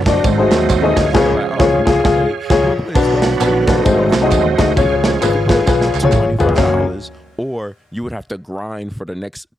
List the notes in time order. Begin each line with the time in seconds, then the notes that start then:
Already playing: F#1
0.06 D4 F#4 C5 D5 D#5, kick, snare, ride, tambourine
0.24 G#1 G#2 F#3 A3 C4, kick, ride, tambourine
0.38 A3 D#4 F#4 G#4 C5
0.51 D#2 D#5, snare, clap, ride, tambourine
0.69 D#2 D#5, kick, clap, ride, tambourine
0.82 A3 D#4 F#4 G#4 D#5
0.96 D2 G#4 C#5 F5, kick, snare, ride, tambourine
1.13 C#2 C#3 F3 G#3 C#4 F4 G#4 C#5, kick, snare, crash
1.59 C#2 F4 G#4 C#5, kick, snare
1.85 C#2 F4 G#4, kick, snare
2.04 C#2 F4 G#4, kick, snare
2.50 C#2 F4 G#4 C#5, kick, snare, crash
2.95 B1 B2 F#3 B3 D4 F#4 B4, kick, crash, tambourine
3.22 D4 F#4 B4, snare, ride, tambourine
3.40 A#1 D4 F#4 B4, clap, ride, tambourine
3.67 D4 F#4 B4 C5 D#5, kick, snare, ride, tambourine
3.85 G#1 G#2 F#3 A3 C4 D#4 F#4 G#4 C5, kick, ride, tambourine
4.12 C2, snare, clap, ride, tambourine
4.21 A3 D#4 F#4 G#4 D#5
4.30 D#2 F#4 C5 D#5, kick, clap, ride, tambourine
4.58 D2 A3 D#4 F#4 G#4 D#5, kick, snare, ride, tambourine
4.76 C#2 C#3 F4 G#4 C#5 F5, kick, ride, tambourine
5.04 F3 G#3 C#4, snare, ride, tambourine
5.21 G#1 F4 G#4 B4, clap, ride, tambourine
5.48 F4 G#4 B4, kick, snare, ride, tambourine
5.66 B1 F4 G#4 B4, kick, snare, tambourine
5.81 snare
5.94 C#2, clap, tambourine
6.03 F4 G#4 C#5, high tom
6.12 G#1, kick, clap, mid tom, tambourine
6.39 G1 F4 G#4 B4, floor tom, tambourine
6.49 floor tom
6.57 F#1 F#2 A#3 C#4 F#4 C#5, kick, snare, clap, crash